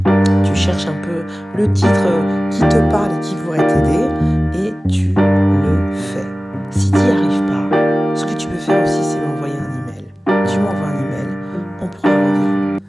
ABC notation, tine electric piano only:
X:1
M:4/4
L:1/16
Q:"Swing 16ths" 1/4=94
K:Gm
V:1 name="Tine electric piano" clef=bass
G,,3 F,, z6 G,,2 z4 | E,,2 z4 z D,, z E,, E,,2 z2 ^F,,2 | G,,3 F,, z6 G,,2 z4 | z16 |
z16 |]